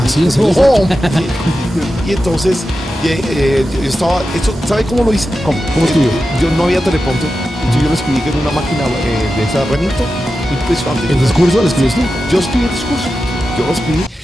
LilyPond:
<<
  \new Staff \with { instrumentName = "Lead electric guitar" } { \time 4/4 \key ges \lydian \tempo 4 = 171 r1 | r1 | r1 | r2. des''8 ges''8~ |
\key ces \lydian ges''8 ees''4 f''8 ges''4 aes''8 ges''8 | ges''4 ges''2~ ges''8 r8 | aes''8 f''4. f''4 des''4 | ees''4 f''8 ges''4 r8 ces''8 ges''8~ |
ges''8 ees''4 f''8 ges''4 aes''8 ges''8 | ges''4 ges''2~ ges''8 r8 | }
  \new Staff \with { instrumentName = "Distorted electric guitar" } { \clef bass \time 4/4 \key ges \lydian r1 | r1 | r1 | r1 |
\key ces \lydian <ges, des ges>4. <ges, des ges>4. <ges, des ges>8 <ces ges ces'>8~ | <ces ges ces'>4 <ces ges ces'>4. <ces ges ces'>4 <des, aes, des>8~ | <des, aes, des>4 <des, aes, des>4. <des, aes, des>4 r8 | <ces ges ces'>4. <ces ges ces'>4. <ces ges ces'>4 |
<ges, des ges>4. <ges, des ges>4. <ges, des ges>8 <ces ges ces'>8~ | <ces ges ces'>4 <ces ges ces'>4. <ces ges ces'>4 <des, aes, des>8 | }
  \new Staff \with { instrumentName = "Distorted electric guitar" } { \clef bass \time 4/4 \key ges \lydian <des, aes, des>8 <des, aes,>8 <des, aes,>8 <des, aes,>8 <des, aes,>8 <des, aes,>8 <des, aes,>8 <bes, f bes>8 | <bes, f bes>8 <bes, f>8 <bes, f>8 <bes, f>8 <bes, f>8 <bes, f>8 <bes, f>8 <des, aes, des>8 | <des, aes, des>8 <des, aes,>8 <des, aes,>8 <des, aes,>8 <des, aes,>8 <des, aes,>8 <des, aes,>8 <ges, des ges>8 | <ges, des ges>8 <ges, des>8 <ges, des>8 <ges, des>8 <ges, des>8 <ges, des>8 <ges, des>8 <ges, des>8 |
\key ces \lydian <ges, des ges>2 <ges, des ges>4. <ces ges ces'>8~ | <ces ges ces'>4. <ces ges ces'>2 <des, aes, des>8~ | <des, aes, des>4. <des, aes, des>2 r8 | <ces ges ces'>2 <ces ges ces'>2 |
<ges, des ges>2 <ges, des ges>4. <ces ges ces'>8~ | <ces ges ces'>4. <ces ges ces'>2 <des, aes, des>8 | }
  \new Staff \with { instrumentName = "Overdriven electric guitar" } { \clef bass \time 4/4 \key ges \lydian <des, aes, des>8 <des, aes,>8 <des, aes,>8 <des, aes,>8 <des, aes,>8 <des, aes,>8 <des, aes,>8 <bes, f bes>8 | <bes, f bes>8 <bes, f>8 <bes, f>8 <bes, f>8 <bes, f>8 <bes, f>8 <bes, f>8 <des, aes, des>8 | <des, aes, des>8 <des, aes,>8 <des, aes,>8 <des, aes,>8 <des, aes,>8 <des, aes,>8 <des, aes,>8 <ges, des ges>8 | <ges, des ges>8 <ges, des>8 <ges, des>8 <ges, des>8 <ges, des>8 <ges, des>8 <ges, des>8 <ges, des>8 |
\key ces \lydian <ges, des ges>4. <ges, des ges>2 <ces ges ces'>8~ | <ces ges ces'>4 <ces ges ces'>2~ <ces ges ces'>8 <des, aes, des>8~ | <des, aes, des>4 <des, aes, des>2~ <des, aes, des>8 r8 | <ces ges ces'>4. <ces ges ces'>2~ <ces ges ces'>8 |
<ges, des ges>4. <ges, des ges>2 <ces ges ces'>8~ | <ces ges ces'>4 <ces ges ces'>2~ <ces ges ces'>8 <des, aes, des>8 | }
  \new Staff \with { instrumentName = "Picked electric bass" } { \clef bass \time 4/4 \key ges \lydian des,,8 des,,8 des,,8 des,,8 aes,,8 des,,8 c,8 bes,,8 | bes,,8 bes,,8 f,,4 bes,,8 bes,,8 bes,,8 des,,8 | des,,8 des,,8 des,,8 des,,8 aes,,8 des,,8 f,,8 ges,,8 | ges,,8 ges,,8 des,,4 ges,,8 ges,,8 ges,,8 ges,,8 |
\key ces \lydian ges,,8 ges,,8 ges,,8 des,8 bes,,8 ges,,8 ges,,8 ces,8 | ces,8 ges,8 ces,4 ces,8 ces,8 ces,8 des,,8 | des,,8 des,,8 des,,8 aes,,8 f,,8 des,,8 des,,8 des,8 | ces,8 ges,,8 ces,4 ces,8 ces,8 ces,8 ces,8 |
ges,,8 ges,,8 ges,,8 des,8 bes,,8 ges,,8 ges,,8 ces,8 | ces,8 ges,8 ces,4 ces,8 ces,8 ces,8 des,,8 | }
  \new DrumStaff \with { instrumentName = "Drums" } \drummode { \time 4/4 <hho bd>8 hho8 <hho sn>8 <hho bd>8 <hho bd>8 <hho bd>8 <hho sn>8 <hho bd>8 | hho8 hho8 <hho sn>8 <hho bd>8 <hho bd>8 <hho bd>8 <hho sn>8 <hho bd>8 | hho8 hho8 <hho sn>8 <hho bd>8 <hho bd>8 <hho bd>8 <hho sn>8 <hho bd>8 | hho8 hho8 <hho sn>8 <hho bd>8 <hho bd>8 <hho bd>8 <hho sn>8 sn8 |
<cymc bd>4 <hho sn>8 bd8 <hho bd>4 <hho sn>8 bd8 | hho4 <hho sn>8 bd8 <hho bd>4 <hho sn>8 bd8 | hho4 <hho sn>8 bd8 <hho bd>4 <hho sn>8 bd8 | <hho bd>4 <hho sn>8 bd8 <hho bd>4 <hho sn>8 bd8 |
<cymc bd>4 <hho sn>8 bd8 <hho bd>4 <hho sn>8 bd8 | hho4 <hho sn>8 bd8 <hho bd>4 <hho sn>8 <cymc bd>8 | }
>>